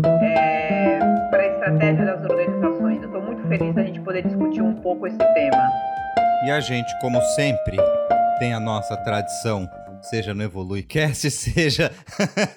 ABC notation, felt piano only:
X:1
M:4/4
L:1/8
Q:1/4=93
K:Gmix
V:1 name="Felt piano"
e g2 ^e d3 ^B- | ^B3 z4 z | e g2 f3 ^d2 | d f4 z3 |]